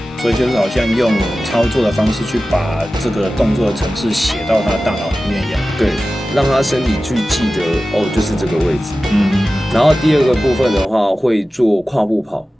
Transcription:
Already playing: A#2 D#3 A#3
0.18 F#5, snare, ride
0.32 A#2 D#3 C4 D#5, kick, snare, ride
0.49 F#5
0.62 D#3 C4 D#5, snare, ride
0.76 D#2 D#3 A#3 C#5, kick, snare, ride
0.94 B4
1.04 F3 G3 A#3 C#4 D#4, snare, ride
1.08 C#5
1.20 D#2 D#3 C4 B4, kick, snare, ride
1.37 F#4
1.48 D#3 F3 G3 A#3 C4 C#4 F4 G4, snare, ride
1.63 G2 D#3 A#3, kick, ride
1.91 G#2, snare, ride
2.06 C3 D#3 C4, kick, snare, ride
2.36 A#1 D#3 C4, snare, ride
2.50 G#1 G#2 D#3 F#3 G#3 A#3 C4 D#4, kick, snare, ride
2.80 snare, ride
2.94 C2 G#2 F3, kick, snare, ride
3.22 G#2 F3 G#3 B3 C#4 F4, snare, ride
3.37 C#2 C#3 G#3, kick, ride
3.67 snare, ride
3.81 D2 C#3 A#3, kick, snare, ride
4.10 C#3 A#3, snare, ride
4.23 D#2 D#3 A#3, kick, ride
4.29 F5
4.52 F3 G3 A#3 C#4 D#4, snare, ride
4.68 D#2 D#3 C4, kick, snare, ride
4.97 D#3 C4, snare, ride
5.10 G2 D#3 A#3, kick, snare
5.16 D#5
5.25 kick
5.30 C5
5.40 G#2 A#4
5.55 C3 D#3 C4 F#4 G4, kick
5.69 floor tom
5.84 D#3 C4 G#4, kick
5.98 G#1 G#2 D#3 F#3 G#3 A#3 C4 D#4 C5, kick, snare, crash
6.28 snare, ride
6.41 C2 G#2 F3 C5, kick, snare, ride
6.70 G#2 F3 D#5, snare, ride
6.85 D#2 G#2 D#3 C5, kick, snare, ride
7.16 B4, snare, ride
7.29 D#2 G#2 F3 G#4, kick, snare, ride
7.58 G#2 F3 F#4, snare, ride
7.72 G#1 G#2 D#3, kick, snare, ride
8.01 F#3 G#3 A#3 C4 D#4, snare, ride
8.16 G#1 G#2 F3, kick, snare, ride
8.46 G#2 F3 F#3 G#3 A#3 C4 F#4, snare, ride
8.60 C2 G#2 D#3, kick, ride
8.90 C#2, snare, ride
9.04 F2 G#2 F3 F#4, kick, snare, ride
9.32 G#2 F3 G#4, snare, ride
9.44 G#1 G#2 D#3 C5, kick, ride
9.75 snare, ride
9.90 C2 G#2 F3 C5, kick, snare, ride
10.19 G#2 F3 F#3 G#3 A#3 C4 D#4 D#5, snare, ride
10.33 D#2 G#2 D#3 C5, kick, ride
10.63 B4, snare, ride
10.77 D#2 G#2 F3, kick, snare, ride

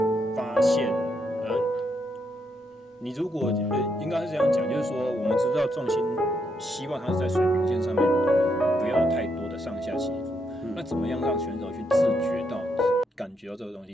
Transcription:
Already playing: A2 A4
0.56 B3 C#5
1.50 B4
3.41 G#2
3.71 G#4
4.40 B3 C#5
5.25 C#5
5.31 B4
5.88 A4
6.18 G#4
7.08 F#2
7.35 F#4
7.97 C#4 D#4 B4
8.27 C#5
8.60 D#5
8.93 E2 E5
9.92 C#4 G#4
10.91 E2
11.23 G#4
11.91 B3 C#5
12.79 B4

